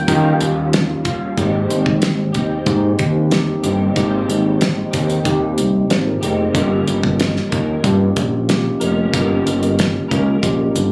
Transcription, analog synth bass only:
0.08 0.34 D#3 loud
0.41 0.92 D#2 medium
1.37 1.63 G#1 medium
1.70 2.36 G#1 medium
2.35 2.61 D#2 medium
2.67 2.92 G#2 loud
2.99 3.51 D#2 medium
3.63 3.89 G1 medium
3.96 4.22 G#1 loud
4.28 4.80 G#1 medium
4.94 5.19 D#2 medium
5.25 5.59 D#2 medium
5.58 5.84 C2 medium
5.90 6.16 G#1 medium
6.22 6.48 F1 medium
6.55 6.81 G1 loud
6.87 7.39 G1 medium
7.52 7.78 D#2 loud
7.84 8.10 G2 loud
8.17 8.68 A#1 medium
8.81 9.07 F1 medium
9.14 9.39 G1 loud
9.45 9.97 G1 loud
10.11 10.37 C#2 loud
10.43 10.69 A#1 medium
10.75 10.91 G1 medium

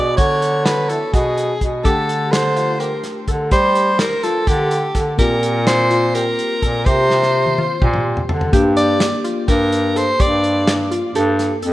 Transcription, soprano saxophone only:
0.00 0.16 D5 medium
0.17 0.66 C#5 medium
0.65 0.91 B4 medium
0.89 1.15 A4 medium
1.13 1.67 G#4 medium
1.84 2.34 A4 medium
2.32 2.81 C5 medium
2.80 3.04 A#4 medium
3.52 4.01 C5 medium
4.00 4.25 A#4 medium
4.23 4.49 A4 medium
4.48 5.01 G4 medium
5.19 5.63 A#4 medium
5.67 6.16 C5 medium
6.15 6.88 A#4 medium
6.86 8.05 C5 medium
8.77 9.21 D5 loud
9.49 9.99 A#4 medium
9.98 10.23 C5 medium
10.21 10.74 D5 medium

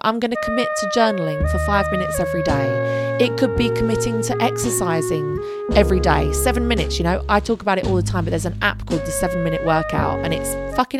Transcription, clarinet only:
0.35 1.08 D#5 medium
1.06 1.46 C#5 medium
1.44 2.17 D#5 medium
2.15 3.26 C#5 medium
3.24 4.29 A#4 medium
4.30 4.67 G#4 medium
4.65 5.39 F#4 medium
5.38 7.49 G#4 medium
8.92 8.98 C5 soft
8.96 9.68 C#5 medium
9.67 10.04 D#5 medium
10.02 10.70 C#5 medium
10.72 10.80 D#5 medium

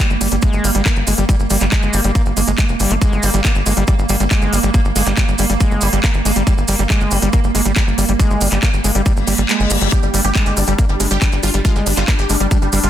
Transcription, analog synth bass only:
0.10 0.17 G1 medium
0.21 0.28 G1 loud
0.32 0.39 G1 medium
0.53 0.60 G1 medium
0.64 0.71 G1 loud
0.75 0.82 G1 medium
0.96 1.03 G1 medium
1.07 1.14 G1 loud
1.18 1.25 G1 medium
1.40 1.47 G1 medium
1.50 1.57 G1 medium
1.61 1.68 G1 medium
1.83 1.90 G1 medium
1.94 2.00 G1 loud
2.04 2.11 G1 medium
2.26 2.33 G1 medium
2.37 2.44 G1 loud
2.48 2.54 G1 medium
2.69 2.76 F1 medium
2.80 2.87 G1 loud
2.91 2.98 G1 medium
3.12 3.19 G1 medium
3.23 3.30 G1 medium
3.34 3.41 G1 loud
3.55 3.62 G1 medium
3.66 3.73 G1 loud
3.77 3.84 G1 medium
3.99 4.05 G1 medium
4.09 4.16 G1 loud
4.20 4.27 G1 medium
4.42 4.49 G1 medium
4.53 4.59 G1 loud
4.63 4.70 G1 medium
4.85 4.92 G1 medium
4.96 5.03 G1 medium
5.07 5.13 G1 medium
5.28 5.35 G1 medium
5.39 5.46 G1 medium
5.50 5.57 G1 medium
5.71 5.78 G1 medium
5.82 5.89 G1 loud
5.93 6.00 G1 medium
6.14 6.21 G1 medium
6.25 6.32 G1 loud
6.36 6.43 G1 medium
6.58 6.64 G1 medium
6.68 6.75 G1 loud
6.79 6.86 G1 loud
7.01 7.08 G1 medium
7.12 7.18 G1 loud
7.22 7.29 G1 medium
7.44 7.51 G1 medium
7.55 7.62 G1 loud
7.66 7.72 G1 medium
7.87 7.94 G1 medium
7.98 8.05 G1 loud
8.09 8.16 G1 medium
8.30 8.37 G1 medium
8.41 8.48 G1 loud
8.52 8.59 G1 loud
8.73 8.80 G1 medium
8.84 8.91 G1 loud
8.95 9.02 G1 medium
9.17 9.23 G1 medium
9.27 9.34 G1 loud
9.38 9.45 G1 medium
9.60 9.67 G1 medium
9.71 9.77 G1 loud
9.81 9.88 G1 medium
10.03 10.10 G1 medium
10.14 10.21 G1 loud
10.25 10.31 G1 medium
10.46 10.53 G1 medium
10.57 10.64 G1 loud
10.68 10.75 G1 medium
10.89 10.96 G1 medium
11.00 11.07 G1 loud
11.11 11.18 G1 medium
11.32 11.39 G1 medium
11.43 11.50 G1 loud
11.54 11.61 G1 medium
11.76 11.82 G1 medium
11.86 11.93 G1 loud
11.97 12.04 G1 medium
12.19 12.26 G1 medium
12.30 12.36 G1 loud
12.40 12.47 G1 medium
12.62 12.69 G1 medium
12.73 12.80 G1 loud
12.84 12.89 G1 medium

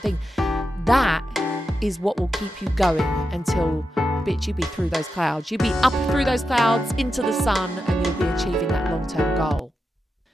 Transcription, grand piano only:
0.38 0.57 E3 medium
0.38 0.58 D4 medium
0.38 0.58 G4 loud
0.87 1.06 E3 medium
0.87 1.07 D4 medium
0.87 1.07 G4 medium
1.36 1.55 E3 medium
1.36 1.55 D4 medium
1.36 1.56 G4 medium
2.99 3.18 D3 medium
2.99 3.18 B3 medium
2.99 3.19 A4 loud
3.48 3.67 D3 medium
3.48 3.67 B3 medium
3.48 3.67 A4 medium
3.97 4.16 D3 medium
3.97 4.16 B3 medium
3.97 4.16 A4 medium
5.59 5.79 D3 medium
5.59 5.79 C#4 medium
5.59 5.79 F#4 medium
6.09 6.28 D3 medium
6.09 6.28 C#4 medium
6.09 6.28 F#4 medium
6.57 6.77 D3 medium
6.57 6.77 C#4 medium
6.57 6.77 F#4 medium
8.20 8.40 E3 medium
8.20 8.40 A3 medium
8.20 8.40 F#4 loud
8.69 8.89 E3 medium
8.69 8.89 A3 medium
8.69 8.89 F#4 medium
9.18 9.38 E3 medium
9.18 9.38 A3 medium
9.18 9.38 F#4 medium

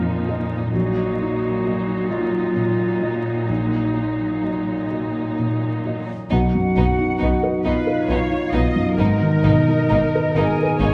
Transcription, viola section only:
0.00 0.74 F3 soft
0.00 0.70 D#4 soft
0.74 6.06 F#3 soft
0.74 6.06 D#4 soft
7.64 8.06 B4 soft
8.08 8.53 C#5 soft
8.52 8.97 D#5 medium
8.97 10.33 A#4 medium
10.35 10.79 A#4 medium
10.80 10.93 C#5 soft

